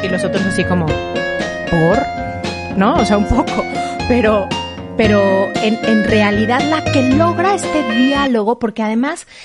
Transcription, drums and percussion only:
0.35 snare, tambourine
0.88 kick
1.39 snare, tambourine
1.92 kick
2.18 kick
2.44 snare, tambourine
2.96 kick
3.47 snare, tambourine
3.99 kick
4.25 kick
4.51 snare, tambourine
5.03 kick
5.54 snare, tambourine
6.07 kick
6.33 kick
6.59 snare, tambourine
7.11 kick
7.62 snare, tambourine
8.15 kick

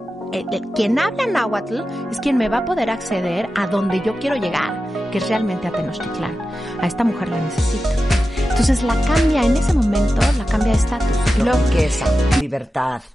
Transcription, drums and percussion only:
7.58 kick, closed hi-hat, crash, shaker
7.71 closed hi-hat, shaker
7.85 open hi-hat, shaker
7.97 closed hi-hat, shaker
8.11 kick, snare, clap, closed hi-hat, tambourine, shaker
8.24 closed hi-hat, shaker
8.37 open hi-hat, shaker
8.50 closed hi-hat, shaker
8.63 kick, closed hi-hat, shaker
8.77 closed hi-hat, shaker
8.90 open hi-hat, shaker
9.03 closed hi-hat, shaker
9.16 kick, snare, clap, closed hi-hat, tambourine, shaker
9.29 closed hi-hat, shaker
9.42 open hi-hat, shaker
9.56 closed hi-hat, shaker
9.69 kick, closed hi-hat, shaker
9.82 closed hi-hat, shaker
9.95 open hi-hat, shaker
10.08 closed hi-hat, shaker
10.21 kick, snare, clap, closed hi-hat, tambourine, shaker
10.34 closed hi-hat, shaker
10.48 open hi-hat, shaker
10.61 closed hi-hat, shaker
10.74 kick, closed hi-hat, shaker
10.87 closed hi-hat, shaker
11.00 open hi-hat, shaker
11.13 closed hi-hat, shaker
11.26 kick, snare, clap, closed hi-hat, tambourine, shaker
11.40 closed hi-hat, shaker
11.53 open hi-hat, shaker
11.66 closed hi-hat, shaker
11.79 kick, closed hi-hat, shaker
11.92 closed hi-hat, shaker
12.06 open hi-hat, shaker
12.19 closed hi-hat, shaker
12.32 kick, snare, clap, closed hi-hat, tambourine, shaker

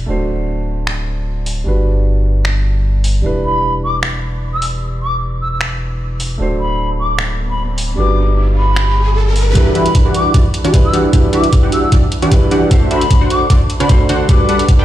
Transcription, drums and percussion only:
0.87 finger snap
1.46 open hi-hat
2.45 finger snap
3.04 open hi-hat
4.03 finger snap
4.62 open hi-hat
5.61 finger snap
6.20 open hi-hat
7.19 finger snap
7.78 open hi-hat
8.76 finger snap
9.36 open hi-hat
9.55 kick, closed hi-hat
9.75 closed hi-hat
9.86 closed hi-hat
9.95 kick, closed hi-hat
10.14 closed hi-hat
10.34 kick, closed hi-hat
10.54 closed hi-hat
10.65 closed hi-hat
10.74 kick, closed hi-hat
10.94 closed hi-hat
11.13 kick, closed hi-hat
11.33 closed hi-hat
11.44 closed hi-hat
11.53 kick, closed hi-hat
11.72 closed hi-hat
11.92 kick, closed hi-hat
12.12 closed hi-hat
12.22 closed hi-hat
12.32 kick, closed hi-hat
12.51 closed hi-hat
12.71 kick, closed hi-hat
12.91 closed hi-hat
13.01 closed hi-hat
13.11 kick, closed hi-hat
13.30 closed hi-hat
13.50 kick, closed hi-hat
13.70 closed hi-hat
13.80 closed hi-hat
13.89 kick, closed hi-hat
14.09 closed hi-hat
14.29 kick, closed hi-hat
14.49 closed hi-hat
14.59 closed hi-hat
14.68 kick, closed hi-hat

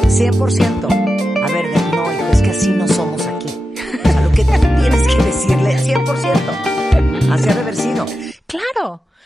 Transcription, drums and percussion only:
0.04 kick, closed hi-hat
0.32 closed hi-hat
0.61 snare, closed hi-hat
0.90 closed hi-hat
1.18 closed hi-hat
1.47 closed hi-hat
1.76 snare, closed hi-hat
2.05 open hi-hat
2.33 kick, closed hi-hat
2.62 closed hi-hat
2.90 snare, closed hi-hat
3.19 closed hi-hat
3.48 closed hi-hat
3.76 closed hi-hat
4.05 snare, closed hi-hat
4.34 kick, open hi-hat
4.62 kick, closed hi-hat
4.91 closed hi-hat
5.20 snare, closed hi-hat
5.49 closed hi-hat
5.78 closed hi-hat
6.06 closed hi-hat
6.35 snare, closed hi-hat
6.51 snare
6.64 open hi-hat
6.92 kick, closed hi-hat
7.21 closed hi-hat
7.49 snare, closed hi-hat
7.78 closed hi-hat
7.94 snare
8.07 closed hi-hat

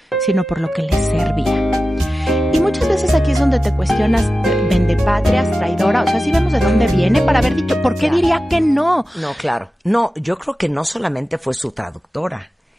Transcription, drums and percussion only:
0.92 kick, cross-stick, closed hi-hat, shaker
1.19 closed hi-hat, shaker
1.46 closed hi-hat, shaker
1.73 cross-stick, closed hi-hat, shaker
2.00 kick, closed hi-hat, shaker
2.26 closed hi-hat, shaker
2.54 cross-stick, closed hi-hat, shaker
2.81 kick, closed hi-hat, shaker
3.08 kick, closed hi-hat, shaker
3.35 cross-stick, closed hi-hat, shaker
3.63 closed hi-hat, shaker
3.90 kick, closed hi-hat, shaker
4.17 kick, cross-stick, closed hi-hat, shaker
4.44 closed hi-hat, shaker
4.71 closed hi-hat, shaker
4.98 kick, closed hi-hat, shaker
5.25 kick, cross-stick, closed hi-hat, shaker
5.52 closed hi-hat, shaker
5.79 closed hi-hat, shaker
6.07 cross-stick, closed hi-hat, shaker
6.34 kick, closed hi-hat, shaker
6.61 closed hi-hat, shaker
6.87 cross-stick, closed hi-hat, shaker
7.15 kick, closed hi-hat, shaker
7.42 kick, closed hi-hat, shaker
7.69 cross-stick, closed hi-hat, shaker
7.96 closed hi-hat, shaker
8.23 kick, closed hi-hat, shaker
8.50 kick, cross-stick, closed hi-hat, shaker
8.78 closed hi-hat, shaker
9.05 closed hi-hat, shaker
9.32 kick, closed hi-hat, shaker

